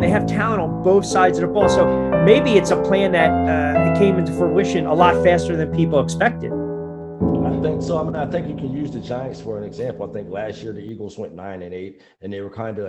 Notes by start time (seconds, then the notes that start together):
0.01 A1
0.57 E3
1.10 C4 A4
1.61 C2 C5
2.12 E3 D5
2.67 C4 A4
3.20 F2 F5
3.75 E3 E5
4.37 C4 A4
4.98 E2 B4
5.72 E3
6.50 D4 G#4
7.20 A1 E2 E3 A3 C4 E4 A4